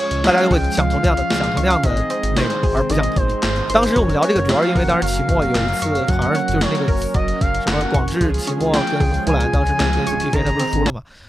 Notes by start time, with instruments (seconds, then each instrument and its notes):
Already playing: analog synth pad F3 G#3 C#4, analog polysynth G#3 C#4 F4, synth arpeggio sound C#4
0.00 analog synth lead C#5
0.11 analog synth bass C#2, closed hi-hat
0.24 synth arpeggio sound F3, analog synth lead F5, snare, closed hi-hat
0.38 closed hi-hat
0.51 analog synth bass C#2, synth arpeggio sound G#4, analog synth lead G5, kick, open hi-hat
0.64 closed hi-hat
0.77 analog synth bass C#2, synth arpeggio sound F3, analog synth lead F5, closed hi-hat
0.91 closed hi-hat
1.04 analog synth bass C#2, kick, closed hi-hat
1.17 closed hi-hat
1.30 analog synth bass C#2, snare, closed hi-hat
1.44 closed hi-hat
1.57 analog synth bass C#2, synth arpeggio sound C#6, closed hi-hat
1.70 closed hi-hat
1.84 analog synth bass G#1, synth arpeggio sound D#3, analog synth pad D#3 G#3 C4, analog polysynth C4 D#4 G#4, analog synth lead D#5, kick, closed hi-hat
1.97 closed hi-hat
2.10 synth arpeggio sound C4, closed hi-hat
2.23 analog synth bass G#1, closed hi-hat
2.37 synth arpeggio sound D#3, analog synth lead C5, snare, closed hi-hat
2.50 closed hi-hat
2.63 analog synth bass G#1, synth arpeggio sound G#4, kick, open hi-hat
2.77 closed hi-hat
2.90 analog synth bass G#1, synth arpeggio sound D#3, analog synth lead D#5, closed hi-hat
3.03 closed hi-hat
3.16 analog synth bass G#1, analog synth lead C5, kick, closed hi-hat
3.30 closed hi-hat
3.43 analog synth bass G#1, analog synth lead C5, snare, clap, closed hi-hat
3.56 closed hi-hat
3.69 analog synth bass G#1, analog synth lead C5, synth arpeggio sound C6, closed hi-hat
3.83 closed hi-hat
3.96 analog synth bass F#1, synth arpeggio sound F#3, analog synth pad F#3 A#3 C#4, analog polysynth C#4 F#4 A#4, analog synth lead C#5, kick, closed hi-hat
4.09 closed hi-hat
4.23 synth arpeggio sound C#4, analog synth lead C#5, closed hi-hat
4.36 analog synth bass F#1, closed hi-hat
4.49 synth arpeggio sound F#3, analog synth lead F5, snare, closed hi-hat
4.63 closed hi-hat
4.76 analog synth bass F#1, synth arpeggio sound A#4, analog synth lead F#5, kick, open hi-hat
4.89 closed hi-hat
5.02 analog synth bass F#1, synth arpeggio sound F#3, analog synth lead F5, closed hi-hat
5.16 closed hi-hat
5.29 analog synth bass F#1, kick, closed hi-hat
5.42 closed hi-hat
5.55 analog synth bass F#1, snare, clap, closed hi-hat
5.68 closed hi-hat
5.82 analog synth bass F#1, synth arpeggio sound C#6, closed hi-hat
5.95 closed hi-hat
6.08 analog synth bass F#1, synth arpeggio sound F#3, analog synth lead F#5, kick, closed hi-hat
6.22 closed hi-hat
6.35 synth arpeggio sound C#4, closed hi-hat
6.48 analog synth bass F#1, closed hi-hat
6.61 synth arpeggio sound F#3, analog synth lead C#5, snare, closed hi-hat
6.75 closed hi-hat
6.88 analog synth bass F#1, synth arpeggio sound A#4, kick, open hi-hat
7.02 closed hi-hat
7.14 analog synth bass F#1, synth arpeggio sound F#3, analog synth lead D#5, kick, closed hi-hat
7.28 closed hi-hat
7.41 analog synth bass F#1, analog synth lead F5, kick, closed hi-hat
7.54 closed hi-hat
7.68 analog synth bass F#1, analog synth lead F#5, snare, clap, closed hi-hat
7.81 closed hi-hat
7.94 analog synth bass F#1, synth arpeggio sound C#6, kick, closed hi-hat
8.08 closed hi-hat
8.21 analog synth bass C#2, analog synth pad F3 G#3, synth arpeggio sound F3, analog polysynth C#4 F4 G#4, kick, closed hi-hat
8.34 closed hi-hat
8.47 synth arpeggio sound C#4, closed hi-hat
8.61 analog synth bass C#2, closed hi-hat
8.74 synth arpeggio sound F3, analog synth lead G5, snare, closed hi-hat
8.87 closed hi-hat
9.00 analog synth bass C#2, synth arpeggio sound G#4, kick, open hi-hat
9.14 closed hi-hat
9.27 analog synth bass C#2, synth arpeggio sound F3, analog synth lead G#5, closed hi-hat
9.40 closed hi-hat
9.54 analog synth bass C#2, kick, closed hi-hat
9.67 closed hi-hat
9.80 analog synth bass C#2, snare, clap, closed hi-hat
9.93 closed hi-hat
10.07 analog synth bass C#2, synth arpeggio sound C#6, closed hi-hat
10.20 closed hi-hat
10.33 analog synth bass G#1, synth arpeggio sound D#3, analog synth pad D#3 C4, analog polysynth C4 D#4 G#4, analog synth lead A#5, kick, closed hi-hat
10.46 closed hi-hat
10.59 synth arpeggio sound C4, closed hi-hat
10.73 analog synth bass G#1, closed hi-hat
10.86 synth arpeggio sound D#3, analog synth lead G#5, snare, closed hi-hat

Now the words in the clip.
大家就会想投那样的想投那样的内容，而不想投你。当时我们聊这个，主要是因为当时期末有一次，好像就是那个 什么广智期末跟呼兰当时那那次 PK，他不是输了吗？